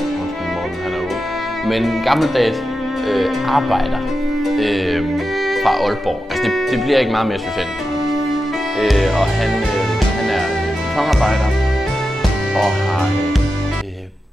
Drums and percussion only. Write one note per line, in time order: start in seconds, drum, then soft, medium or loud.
8.90 kick loud
8.90 ride medium
9.27 ride medium
9.64 ride medium
10.02 kick medium
10.02 snare loud
10.02 ride medium
10.39 ride medium
10.76 ride medium
11.13 kick loud
11.13 ride medium
11.51 ride medium
11.87 ride medium
12.24 kick medium
12.24 snare loud
12.24 ride medium
12.62 ride medium
12.99 ride medium
13.36 kick loud
13.36 ride medium
13.73 ride medium